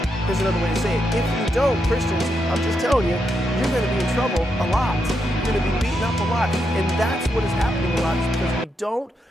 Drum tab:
CC |--------|--------|x-------|
RD |xxxxxxxx|xxxxxxxx|-xxxxxxx|
SD |--o---o-|--o---o-|--o---o-|
BD |o---oo--|o---oo--|o---oo--|